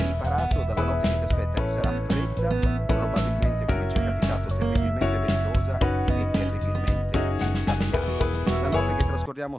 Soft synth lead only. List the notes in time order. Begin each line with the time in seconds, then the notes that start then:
Already playing: E5
0.26 F#5
0.52 E5
1.33 D#5
1.59 C#5
2.39 B4
2.66 E5
2.92 E5
3.45 D#5
3.72 E5
4.51 C#5
4.77 E5
5.04 E5
5.83 F#5
6.10 D#5
8.49 E5
8.75 G#5